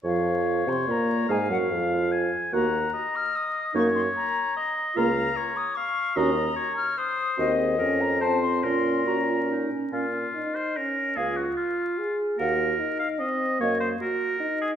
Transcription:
X:1
M:3/4
L:1/8
Q:1/4=147
K:Bbm
V:1 name="Flute"
f3 c' b2 | a g f3 z | b3 f' e'2 | d' c' b3 z |
b3 e' d'2 | b3 f' e'2 | e3 b =a c' | c'2 b2 z2 |
f z4 z | f z4 z | g z4 z | e z4 z |]
V:2 name="Oboe"
d6 | f4 a2 | g2 e4 | d4 e2 |
f2 d2 f2 | e2 d2 c2- | c z B2 c2 | B4- B z |
F3 c B2 | A G F3 z | B3 f e2 | d c B3 A |]
V:3 name="Clarinet"
F3 c B2 | A G F3 z | G z4 z | E z4 z |
F z4 z | G z4 z | G A B2 F2 | F2 G F E D |
D z4 z | B, z4 z | B, z4 z | B, z4 z |]
V:4 name="French horn"
F,3 C B,2 | A, G, F,3 z | B, z4 z | B, z4 z |
B, z4 z | D z4 z | C2 D2 C2 | D2 D3 z |
z2 E2 D2 | F4 A2 | G2 E2 C2 | B,2 G2 E2 |]
V:5 name="Bassoon" clef=bass
F,,3 C, B,,2 | A,, G,, F,,3 z | E,,2 z4 | G,,2 z4 |
D,,2 z4 | E,,2 z4 | E,,2 F,,4 | B,,4- B,, z |
B,,2 z4 | D,,2 z4 | E,,2 z4 | G,,2 z4 |]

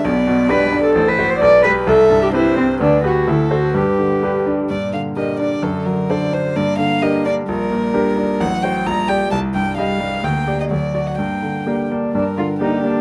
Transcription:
X:1
M:2/4
L:1/16
Q:1/4=129
K:G
V:1 name="Violin"
d8 | c4 B4 | e4 c4 | B4 A4 |
B6 z2 | [K:Gm] d2 f2 e2 d2 | A2 B2 d2 c2 | d2 f2 e2 d2 |
B8 | ^f2 g2 b2 g2 | a2 g2 f4 | g3 e d3 ^f |
g6 z2 | B4 G4 |]
V:2 name="Cello"
B,4 B3 A- | A B2 c d2 B2 | A3 G E2 C2 | D2 F2 E2 F2 |
G6 z2 | [K:Gm] B,,8 | D,8 | B,8 |
G,8 | ^F,4 G,4 | G,8 | B,4 ^F,4 |
B,4 B,2 D2 | D2 F2 E2 D2 |]
V:3 name="Grand piano"
B,,,2 B,,2 [DGB]2 D2 | A,,,2 [Fc]2 B,,,2 [GB]2 | C,,2 G,,2 [CGB]2 C2 | D,,2 [GB]2 D,,2 [Ac]2 |
G,,2 D,2 [DGB]2 D2 | [K:Gm] G,,2 D,2 [DGB]2 D2 | ^F,,2 ^F,2 [DAc]2 D2 | G,,2 D,2 [DGB]2 D2 |
B,,,2 B,,2 [DGB]2 D2 | A,,,2 [^Fc]2 B,,,2 [Gd]2 | C,,2 G,,2 [G,Ge]2 G,2 | D,,2 [Gd]2 D,,2 [^Fd]2 |
G,,2 D,2 [B,Gd]2 B,2 | G,,2 D,2 [B,Gd]2 B,2 |]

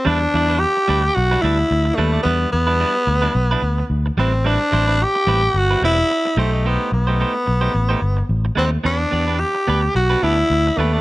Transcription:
X:1
M:4/4
L:1/16
Q:"Swing 16ths" 1/4=109
K:Em
V:1 name="Clean electric guitar"
[G,DEB] z [G,DEd] [G,DEB] z2 [G,DEB] z2 [G,DEB] [G,DEB] z3 [G,DEB] [G,DEd] | [G,DEB]2 z [G,DEB] [G,DEB] z2 [G,DEB] z [G,DEB] z4 [G,CEB] z | [G,CEB] z [G,CEc] [G,CEB] z2 [G,CEB] z2 [G,CEB] [G,CEB] z3 [A,^DGc] [A,DG^d] | [A,^DGc]2 z [A,DGc] [A,DGc] z2 [A,DGc] z [A,DGc] z4 [A,DGc] z |
[B,DGB] z [B,DGd] [B,DGB] z2 [B,DGB] z2 [B,DGB] [B,DGB] z3 [B,DGB] [B,DGd] |]
V:2 name="Tenor saxophone"
D4 G4 F2 E4 A,2 | B,2 B,8- B,2 z2 C2 | D4 G4 F2 E4 A,2 | B,2 B,8- B,2 z2 C2 |
D4 G4 F2 E4 A,2 |]
V:3 name="Fingered electric bass" clef=bass
E,,2 E,,3 z D,,2 B,,,2 D,,2 D,,2 ^D,,2 | E,,2 E,,3 z D,,2 B,,,2 D,,2 D,,2 A,,,2- | A,,,2 A,,,3 z A,,,2 G,,,2 E,,,2 z2 B,,,2- | B,,,2 B,,,3 z B,,,2 A,,,2 G,,,2 A,,,2 ^D,,2 |
E,,2 E,,3 z D,,2 B,,,2 D,,2 D,,2 ^D,,2 |]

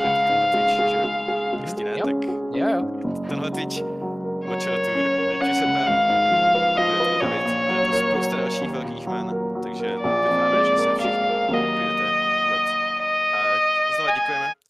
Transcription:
X:1
M:6/8
L:1/16
Q:3/8=41
K:F#
V:1 name="Violin"
e6 z6 | z6 c4 f2 | =f4 d2 c6 | [K:Ebm] z6 =d4 f2 |
e6 e4 a2 |]
V:2 name="Grand piano" clef=bass
C,, G,, G, G G, G G, G C G C G,, | F,,, C,, F, A F, A F, A C A C C,, | _A,,, _A,, =F, _c F, c ^A,,, ^A,, ^F, A F, A | [K:Ebm] E,, B,, G, B G, B B,,, F,, A, B A, B |
[E,,G,B,B]12 |]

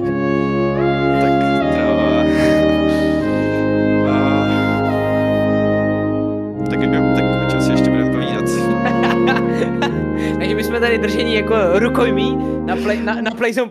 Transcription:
X:1
M:4/4
L:1/8
Q:1/4=72
K:Ab
V:1 name="Flugelhorn"
d2 f2 e4 | c2 f2 e3 z | f3 e d3 B | c6- c z |]
V:2 name="French horn section"
F4 E4- | E8 | E4 F4 | A4 G3 z |]
V:3 name="Trombone section"
D8 | C8 | C4 B,4 | A,2 A,2 C2 B,2 |]
V:4 name="Trombone" clef=bass
A,4 G,4 | A,8 | A,2 G,2 F,4 | E,4 E,3 z |]
V:5 name="Tuba" clef=bass
D,,4 E,,4 | A,,,8 | C,,4 D,,4 | E,,6- E,, z |]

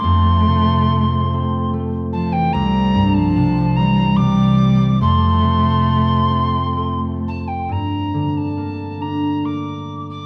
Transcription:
X:1
M:3/4
L:1/16
Q:1/4=70
K:Gm
V:1 name="Tin whistle"
c'8 z2 a g | b3 a3 b2 d'4 | c'8- c'2 a g | b3 a3 b2 d'3 d' |]
V:2 name="Cello" clef=bass
A,8 z2 F, =E, | G,3 F,3 G,2 G,4 | A,8- A,2 z2 | z12 |]
V:3 name="Harp" clef=bass
F,,2 C,2 A,2 C2 A,4 | C,,2 G,,2 C,2 =E,2 C,4 | F,,2 C,2 A,2 C2 A,4 | G,,2 D,2 B,2 D2 B,4 |]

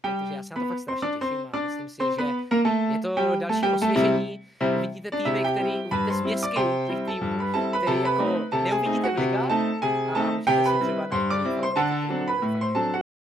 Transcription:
X:1
M:2/4
L:1/16
Q:"Swing 16ths" 1/4=92
K:C
V:1 name="Grand piano"
[G,Gg]3 [B,Bb]2 [Ccc'] [Ddd'] [Ccc']- | [Ccc'] [Ddd']3 [Ccc'] [B,Bb]2 [_B,_B_b] | [A,Aa]3 [G,Gg]2 [A,Aa] [G,Gg] [A,Aa] | [C,G,CE]2 z2 [C,G,CE]2 z [Dd] |
[Ee] [Gg]3 [Bb] [cc']2 [dd'] | [cgc']3 [Aa]2 [Bb] [Aa] [Bb] | [Aa] [Bb]3 [Aa] [_A_a]2 [_G_g]- | [_G_g]2 [Aa]2 [_A_a]2 [=A=a] z |
[Gg] [Bb]3 [cc'] [dd']2 [cc'] | [A^fa]3 [Bb]2 [cc'] [Aa] [^Ff] |]
V:2 name="Grand piano"
z8 | z8 | z8 | z8 |
C,2 [G,CE]2 G,,2 [G,CE]2 | C,2 [G,CE]2 G,,2 [G,CE]2 | C,2 [A,C_E]2 C,2 [A,CE]2 | C,2 [A,C_E]2 C,2 [A,CE]2 |
C,2 [G,CE]2 G,,2 [G,CE]2 | D,2 [^F,CD]2 A,,2 [F,CD]2 |]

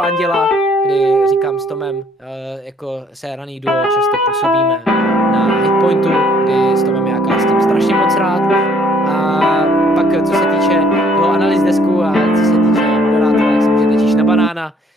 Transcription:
X:1
M:4/4
L:1/16
Q:"Swing 16ths" 1/4=99
K:Am
V:1 name="Clean electric guitar"
c2 A G8- G2 z3 | z8 E ^G2 B G E2 z | [A,,E,G,CGB]4 [G,CGB]4 [G,CGB]8 | [A,,E,G,CGB]4 [G,CGB]4 [G,CGB]6 [E,G,DEB]2- |
[E,G,DEB]4 [G,DEB]4 [G,DEB]8 | [F,A,DAc]4 [A,DAc]4 [A,DAc]8 |]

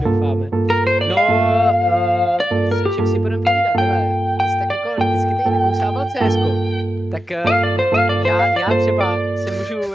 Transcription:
X:1
M:4/4
L:1/16
Q:"Swing 16ths" 1/4=97
K:Gm
V:1 name="Electric slide guitar"
z4 B c d f8 d- | d B G2 z2 f2 g4 g2 d2 | g12 z4 | f d c f d c f d c2 d6 |]
V:2 name="Reed electric piano"
[G,,B,FA]2 z [G,,B,FA]4 z [G,,B,FA]6 z2 | [G,,B,FA]2 z [G,,B,FA]4 z [G,,B,FA]6 z2 | [G,,B,FA]2 z [G,,B,FA]4 z [G,,B,FA]6 z2 | [G,,B,FA]2 z [G,,B,FA]4 z [G,,B,FA]6 z2 |]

